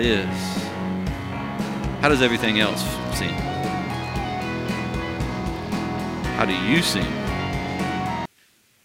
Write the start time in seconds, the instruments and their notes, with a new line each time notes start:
0.04 distorted electric guitar F#2 C#3 F#3, picked electric bass F#2, kick, open hi-hat
0.28 clean electric guitar C#3 E3 A#3 C#4
0.54 picked electric bass F#2, clean electric guitar C#3 E3 A#3 C#4, snare, open hi-hat
1.06 distorted electric guitar F#2 C#3, picked electric bass F#2, kick, open hi-hat
1.11 distorted electric guitar F#3
1.32 picked electric bass C#2, clean electric guitar C#3 E3 A#3 C#4
1.58 picked electric bass C#2, clean electric guitar C#3 E3 A#3 C#4, snare, open hi-hat
1.83 picked electric bass C2, kick
2.09 picked electric bass B1, clean electric guitar B2 F#3 A#3 D#4, overdriven electric guitar B2 F#3 B3, kick, crash
2.35 overdriven electric guitar B2 F#3 B3, ride
2.41 lead electric guitar B4
2.60 clean electric guitar B2 F#3 A#3 D#4, overdriven electric guitar B2 F#3 B3, snare, ride
2.67 lead electric guitar D#5
2.86 picked electric bass B1, overdriven electric guitar B2 F#3 B3, clean electric guitar F#3 A#3 D#4, kick, ride
3.12 picked electric bass F#1, overdriven electric guitar F#2 C#3 F#3, clean electric guitar F#3 G#3 C#4 F#4 A#4, lead electric guitar F5, kick, ride
3.38 picked electric bass F1, overdriven electric guitar F#2 C#3 F#3, lead electric guitar F#5, kick, ride
3.53 snare
3.63 overdriven electric guitar F#2 C#3 F#3, clean electric guitar F#3 G#3 C#4 F#4 A#4, snare, ride
3.90 picked electric bass E1, overdriven electric guitar E2 B2 E3, clean electric guitar E3 F#3 B3 F#4 G#4, lead electric guitar G#5, ride
4.15 overdriven electric guitar E2 B2 E3, clean electric guitar E3 F#3 B3 F#4 G#4, lead electric guitar F#5, kick, ride
4.40 overdriven electric guitar E2 B2 E3, lead electric guitar B4, ride
4.66 overdriven electric guitar E2 B2 E3, clean electric guitar F#3 B3 F#4 G#4, lead electric guitar B4, snare, ride
4.94 picked electric bass E2, overdriven electric guitar E2 B2 E3, clean electric guitar B3 F#4 G#4, kick, ride
5.19 picked electric bass B1, overdriven electric guitar E2 B2 E3, clean electric guitar F#3 B3 F#4 G#4, kick, ride
5.46 picked electric bass E1, overdriven electric guitar E2 B2 E3, kick, ride
5.71 overdriven electric guitar E2 B2 E3, clean electric guitar E3 F#3 B3 F#4 G#4, snare, ride
5.96 overdriven electric guitar E2 B2 E3, clean electric guitar B3 F#4 G#4, ride
6.23 picked electric bass B1, overdriven electric guitar B2 F#3 B3, clean electric guitar B2 D#3 F#3 B3 D#4 A#4, kick, ride
6.50 overdriven electric guitar B2 F#3 B3, lead electric guitar B4, ride
6.75 overdriven electric guitar B2 F#3 B3, clean electric guitar F#3 B3 D#4 A#4, lead electric guitar D#5, snare, ride
7.01 picked electric bass C#2, overdriven electric guitar B2 F#3 B3, clean electric guitar F#3 B3 D#4 A#4, kick, ride
7.27 picked electric bass F#1, overdriven electric guitar F#2 C#3 F#3, clean electric guitar F#3 G#3 C#4 F#4 A#4, lead electric guitar F5, kick, ride
7.53 picked electric bass F1, overdriven electric guitar F#2 C#3 F#3, kick, ride
7.67 snare
7.78 overdriven electric guitar F#2 C#3 F#3, clean electric guitar F#3 G#3 C#4 F#4 A#4, snare, ride
7.83 lead electric guitar F#5
8.03 picked electric bass E1, clean electric guitar E3 F#3 B3 E4 G#4, ride
8.07 overdriven electric guitar E2 B2 E3, lead electric guitar A#5